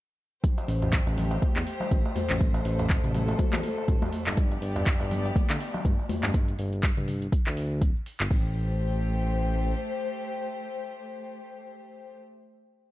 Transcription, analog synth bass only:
0.68 1.00 A1 loud
1.07 1.37 A1 loud
1.56 1.63 E2 loud
1.91 2.01 A1 medium
2.30 2.60 A1 medium
2.65 2.97 A1 loud
3.04 3.34 A1 loud
3.53 3.60 E2 loud
3.88 3.98 A1 medium
4.27 4.57 G1 medium
4.62 4.93 G1 loud
5.00 5.30 G1 loud
5.50 5.57 D2 loud
5.85 5.94 G1 medium
6.24 6.53 G1 medium
6.59 6.90 G1 loud
6.97 7.27 G1 loud
7.46 7.83 D2 loud
7.81 7.91 D1 medium
8.20 8.27 G1 loud
8.31 9.74 A1 loud

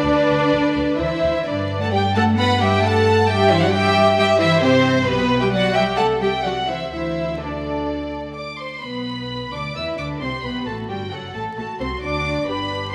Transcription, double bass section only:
0.05 0.13 D2 medium
0.29 0.37 D2 medium
0.53 0.61 D2 medium
0.76 0.84 D2 medium
0.99 1.07 D2 medium
1.23 1.31 D2 medium
1.46 5.03 G2 medium
5.08 5.96 B1 loud
5.98 6.90 C2 medium
6.92 8.63 D2 medium
8.82 9.49 B1 medium
9.52 9.76 D2 medium
9.75 9.83 E2 medium
9.98 10.21 D2 medium
10.21 10.29 C2 medium
10.44 10.52 B1 medium
10.66 10.89 A1 medium
10.89 11.12 G1 medium
11.12 11.35 F#1 medium
11.35 11.43 A1 medium
11.58 11.66 A1 medium
11.80 12.03 C2 medium
12.03 12.48 D2 medium
12.48 12.95 G1 medium

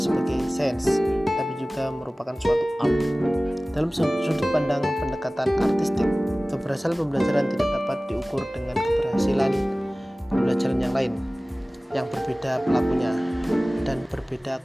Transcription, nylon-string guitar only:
0.00 0.43 F4 medium
0.87 1.27 G4 loud
1.27 2.01 A4 loud
2.45 2.85 A#4 loud
2.84 3.59 F#4 medium
4.03 4.42 D5 loud
4.42 4.82 C5 loud
4.83 5.41 A4 medium
5.46 6.75 G4 medium
7.20 7.59 C5 loud
7.60 8.37 D5 loud
8.37 8.75 C5 medium
8.76 9.39 A#4 medium
9.40 9.90 G4 medium

